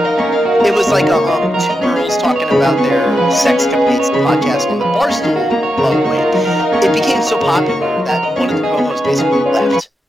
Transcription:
X:1
M:3/4
L:1/16
Q:1/4=110
K:F#
V:1 name="Violin"
d c' e z a z2 e c' z3 | d c' e z b z b e c' z3 | d c' e z b z b e c' z3 | d c' e z a z a e c' z3 |
d c' e z a z a e c' z3 | d c' e z b z b e c' z2 c' |]
V:2 name="Grand piano"
e d A e a e A c A d A f | d c G d g d G B G c G e | d c G d g d G B G c G e | e d A e a e A c A d A f |
e d A e a e A c A d A f | d c G d g d G B G c G e |]
V:3 name="Clarinet"
A8- A3 z | B12- | B8- B3 z | A12- |
A8- A3 z | B12 |]
V:4 name="Clean electric guitar"
z C z F z c z F z E z A | z C z G z c z G z E z B | z C z G z c z G z E z B | z C z F z c z F z E z A |
z C z F z c z F z E z A | z C z G z c z G z E z B |]
V:5 name="String section"
[DA]8- [DA]3 z | [CB]12- | [CB]8- [CB]3 z | [DA]12- |
[DA]8- [DA]3 z | [CB]12 |]
V:6 name="Cello" clef=bass
z A, z2 A, z C, D, A, z F, E, | z B, z2 B, z C, D, B, z G, E, | z B, z2 B, z C, D, B, z G, E, | z A, D, z A, z C, D, A, z F, E, |
z A, D, z A, z C, D, A, z F, E, | z B, D, z B, z C, D, B, z G, E, |]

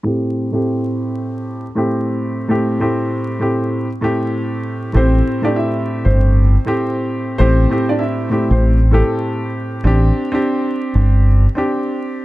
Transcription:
X:1
M:4/4
L:1/16
Q:"Swing 16ths" 1/4=98
K:Am
V:1 name="Upright piano"
z16 | z16 | [Cc]3 [Dd] [Ee]3 [Cc]6 z3 | [Cc]3 [Dd] [Ee]3 [Cc]3 [A,A]3 z3 |
z16 |]
V:2 name="Grand piano"
[A,,A,CG]3 [A,,A,CG]6- [A,,A,CG] z [A,,A,CG]4- [A,,A,CG] | [A,,A,CG]2 [A,,A,CG]4 [A,,A,CG]3 z [A,,A,CG]6 | [A,,A,CG]3 [A,,A,CG]6- [A,,A,CG] z [A,,A,CG]4- [A,,A,CG] | [A,,A,CG]2 [A,,A,CG]4 [A,,A,CG]3 z [A,,A,CG]6 |
[CDG]3 [CDG]6- [CDG] z [CDG]4- [CDG] |]
V:3 name="Fingered electric bass" clef=bass
z16 | z16 | A,,,2 z4 z G,,,4 z4 z | A,,,2 z4 z A,,,4 z4 z |
A,,,2 z4 z G,,,4 z4 z |]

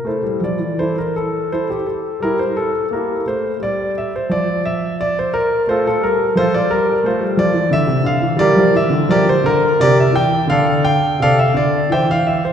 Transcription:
X:1
M:3/4
L:1/16
Q:1/4=86
K:F
V:1 name="Grand piano"
[EAc]2 d2 [EAc] B A2 [EAc] G A2 | [EGB] c A2 [EGB]2 c2 d2 e c | d2 e2 d c B2 [FAc] A B2 | [FAc] d B2 [FAc]2 d2 e2 f z |
[GBd]2 e2 [GBd] c B2 [GBd] e g2 | [Adf]2 g2 [Adf] e d2 [ceg] f e c |]
V:2 name="Grand piano" clef=bass
A, G, F, E,8- E, | G,4 B,2 A,2 G,4 | F,8 A,2 G,2 | F,2 G,2 A, G, F, E, D, C, D, E, |
G, F, E, D, F,2 D,2 C,2 E,2 | D,4 C,2 D,2 E,4 |]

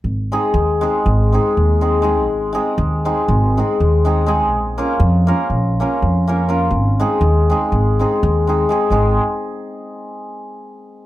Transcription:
X:1
M:9/8
L:1/8
Q:3/8=81
K:Ab
V:1 name="Hammered dulcimer"
z [A,CEA] z [A,CEA] z [A,CEA] z [A,CEA] [A,CEA] | z [A,CEA] z [A,CEA] z [A,CEA] z [A,CEA] [A,CEA] | z [B,DFB] z [B,DFB] z [B,DFB] z [B,DFB] [B,DFB] | z [A,CEA] z [A,CEA] z [A,CEA] z [A,CEA] [A,CEA] |
[A,CEA] z8 |]
V:2 name="Upright bass" clef=bass
A,,,2 E,,2 A,,,2 E,,3 | A,,,2 E,,2 A,,,2 E,,3 | B,,,2 F,,2 B,,,2 F,,3 | A,,,2 E,,2 A,,,2 E,,3 |
A,,, z8 |]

